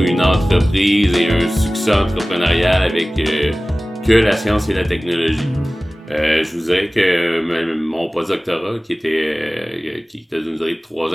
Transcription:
Already playing: analog synth pad B2 E3 D4 G#4, tine electric piano G#3 B3 D4 E4
0.00 tine electric piano B4
0.07 tine electric piano G#5, closed hi-hat, high tom
0.24 fingered electric bass D2, closed hi-hat, mid tom
0.34 fingered electric bass G1, mid tom, open hi-hat
0.50 fingered electric bass G#1, tine electric piano G#3 B3 D4 E4 B4, closed hi-hat, floor tom
0.60 fingered electric bass A1, analog synth pad A3 C#4 F#4, kick, closed hi-hat, tambourine
0.77 closed hi-hat
0.87 closed hi-hat, tambourine
1.04 fingered electric bass C#2, kick, closed hi-hat
1.13 tine electric piano A3 E4 F#4 C#5, snare, clap, closed hi-hat, tambourine
1.30 fingered electric bass A1, tine electric piano A3 E4 F#4 C#5, closed hi-hat
1.40 open hi-hat, tambourine
1.57 fingered electric bass A1, kick, closed hi-hat
1.67 closed hi-hat, tambourine
1.83 closed hi-hat
1.93 fingered electric bass F#1, kick, snare, closed hi-hat, tambourine
2.10 closed hi-hat
2.20 snare, clap, closed hi-hat, tambourine
2.36 tine electric piano E5, closed hi-hat
2.46 fingered electric bass A1, tine electric piano F#5, kick, open hi-hat
2.63 fingered electric bass A#1, tine electric piano A5, closed hi-hat
2.73 fingered electric bass B1, analog synth pad B2 D#4, kick, closed hi-hat, tambourine
2.89 tine electric piano A3 D#4 F#4 B4, closed hi-hat
3.00 closed hi-hat, tambourine
3.16 fingered electric bass C#2, kick, closed hi-hat
3.26 tine electric piano A3 D#4 F#4 B4, snare, clap, closed hi-hat, tambourine
3.42 fingered electric bass D#2, closed hi-hat
3.53 tine electric piano E5, open hi-hat, tambourine
3.69 fingered electric bass D#2, tine electric piano A3 D#4 F#4 B4 D#5, kick, closed hi-hat
3.79 tine electric piano F#5, closed hi-hat, tambourine
3.95 closed hi-hat
4.05 fingered electric bass B1, kick, snare, closed hi-hat, tambourine
4.22 tine electric piano G#5, closed hi-hat
4.32 tine electric piano A5, snare, clap, closed hi-hat, tambourine
4.48 fingered electric bass B1, kick, closed hi-hat
4.58 fingered electric bass D2, open hi-hat
4.75 fingered electric bass D#2, closed hi-hat
4.85 fingered electric bass E2, analog synth pad E3 A3 D4, kick, closed hi-hat
5.02 closed hi-hat
5.11 closed hi-hat
5.28 fingered electric bass A2, kick, closed hi-hat
5.38 tine electric piano A3 D4 E4 B4, snare, clap, closed hi-hat
5.54 fingered electric bass E2, tine electric piano A3 D4 E4 G#4, closed hi-hat
5.65 open hi-hat
5.81 fingered electric bass E2, kick, closed hi-hat
5.91 closed hi-hat
6.08 closed hi-hat
6.18 fingered electric bass D2, kick, snare, closed hi-hat
6.34 closed hi-hat
6.44 tine electric piano A3 D4 E4 B4, snare, clap, closed hi-hat
6.61 closed hi-hat
6.71 fingered electric bass E2, tine electric piano A3 D4 E4 B4, kick, open hi-hat
6.87 fingered electric bass B1, tine electric piano A3 D4 E4 B4, closed hi-hat
6.97 fingered electric bass C2, analog synth pad C3 G3 E4, kick, closed hi-hat
7.14 tine electric piano G3 C4 E4 B4, closed hi-hat
7.24 closed hi-hat
7.40 fingered electric bass C2, kick, closed hi-hat
7.50 tine electric piano G3 C4 E4 B4, snare, clap, closed hi-hat
7.67 fingered electric bass E2, closed hi-hat
7.77 open hi-hat
7.93 fingered electric bass E2, tine electric piano G3 C4 E4 B4, kick, closed hi-hat
8.04 closed hi-hat
8.20 closed hi-hat
8.30 fingered electric bass B1, snare, closed hi-hat
8.47 closed hi-hat
8.57 tine electric piano E5, snare, clap, closed hi-hat
8.73 fingered electric bass B1, closed hi-hat
8.83 fingered electric bass A#1, open hi-hat
9.00 fingered electric bass B1, closed hi-hat

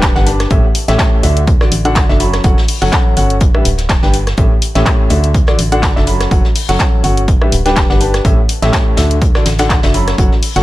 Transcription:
Already playing: fm bass D1
0.02 kick, snare, clap, closed hi-hat
0.16 fm bass G1, grand piano G3 D4 G4 B4 F#5, snare
0.26 grand piano D4 G4 B4 A5, closed hi-hat, open hi-hat
0.40 cross-stick, snare, closed hi-hat
0.50 fm bass A1, grand piano A2 C#4 G4 A4 E5, kick, closed hi-hat
0.75 closed hi-hat, open hi-hat
0.88 fm bass A1, grand piano A2 C#4 G4 A4 E5, snare, closed hi-hat
0.99 kick, snare, clap, closed hi-hat
1.23 fm bass D2, grand piano D3 D4 F#4 A4 E5, closed hi-hat, open hi-hat
1.37 closed hi-hat
1.47 kick, closed hi-hat
1.61 grand piano D3 D4 F#4 A4 D5, cross-stick, snare
1.72 fm bass A1, closed hi-hat, open hi-hat
1.85 grand piano D3 D4 F#4 A4 F#5, closed hi-hat
1.95 kick, snare, clap, closed hi-hat
2.09 fm bass F#1, grand piano D4 F#4 A4 E5, snare
2.20 grand piano F#3 C#4 F#4 A4 B5, closed hi-hat, open hi-hat
2.33 cross-stick, snare, closed hi-hat
2.44 fm bass F#1, grand piano F#3 C#4 F#4 A4 F#5, kick, closed hi-hat
2.58 snare
2.68 open hi-hat
2.81 fm bass F#1, grand piano F#3 C#4 F#4 A4 F#5, snare, closed hi-hat
2.92 kick, snare, clap, closed hi-hat
3.17 fm bass G1, grand piano C#4 F#4 A4 F#5, closed hi-hat, open hi-hat
3.30 closed hi-hat
3.40 kick, closed hi-hat
3.54 grand piano G3 D4 G4 B4 E5, cross-stick
3.65 fm bass D1, closed hi-hat, open hi-hat
3.78 snare, closed hi-hat
3.89 kick, snare, clap, closed hi-hat
4.03 fm bass G1, grand piano G3 D4 G4 B4 G5, snare
4.13 closed hi-hat, open hi-hat
4.27 cross-stick, snare, closed hi-hat
4.37 fm bass A1, grand piano A2 C#4 G4 A4 E5, kick, closed hi-hat
4.62 closed hi-hat, open hi-hat
4.75 fm bass A1, grand piano A2 C#4 G4 A4 E5, snare, closed hi-hat
4.86 kick, snare, clap, closed hi-hat
5.10 fm bass D2, grand piano D3 D4 F#4 A4 E5, closed hi-hat, open hi-hat
5.24 closed hi-hat
5.34 kick, closed hi-hat
5.47 grand piano D3 D4 F#4 A4 D5, cross-stick, snare
5.59 fm bass A1, closed hi-hat, open hi-hat
5.72 grand piano D3 D4 F#4 A4 F#5, closed hi-hat
5.83 kick, snare, clap, closed hi-hat
5.96 fm bass F#1, grand piano D4 F#4 A4 E5, snare
6.07 grand piano F#3 C#4 F#4 A4 B5, closed hi-hat, open hi-hat
6.21 cross-stick, snare, closed hi-hat
6.31 fm bass F#1, grand piano F#3 C#4 F#4 A4 F#5, kick, closed hi-hat
6.45 snare
6.55 open hi-hat
6.69 fm bass F#1, grand piano F#3 C#4 F#4 A4 F#5, snare, closed hi-hat
6.79 kick, snare, clap, closed hi-hat
7.04 fm bass G1, grand piano C#4 F#4 A4 F#5, closed hi-hat, open hi-hat
7.17 closed hi-hat
7.28 kick, closed hi-hat
7.41 grand piano G3 D4 G4 B4 E5, cross-stick
7.52 fm bass D1, closed hi-hat, open hi-hat
7.65 grand piano G3 D4 G4 B4 G5, snare, closed hi-hat
7.76 kick, snare, clap, closed hi-hat
7.90 fm bass G1, grand piano G3 D4 G4 B4 F#5, snare
8.01 grand piano D4 G4 B4 A5, closed hi-hat, open hi-hat
8.14 cross-stick, snare, closed hi-hat
8.25 fm bass A1, grand piano A2 C#4 G4 A4 E5, kick, closed hi-hat
8.49 closed hi-hat, open hi-hat
8.62 fm bass A1, grand piano A2 C#4 G4 A4 E5, snare, closed hi-hat
8.73 kick, snare, clap, closed hi-hat
8.97 fm bass D2, grand piano D3 D4 F#4 A4 E5, snare, closed hi-hat, open hi-hat
9.11 closed hi-hat
9.22 kick, closed hi-hat
9.35 grand piano D3 D4 F#4 A4 D5, cross-stick, snare
9.45 fm bass A1, snare, closed hi-hat, open hi-hat
9.58 grand piano D3 D4 F#4 A4 F#5, snare, closed hi-hat
9.70 kick, snare, clap, closed hi-hat
9.83 fm bass F#1, grand piano D4 F#4 A4 E5, snare, closed hi-hat
9.94 grand piano F#3 C#4 F#4 A4 B5, closed hi-hat, open hi-hat
10.08 cross-stick, snare, closed hi-hat
10.18 fm bass F#1, grand piano F#3 C#4 F#4 A4 F#5, kick, closed hi-hat
10.32 snare
10.43 open hi-hat
10.56 fm bass F#1, grand piano F#3 C#4 F#4 A4 F#5, snare, closed hi-hat

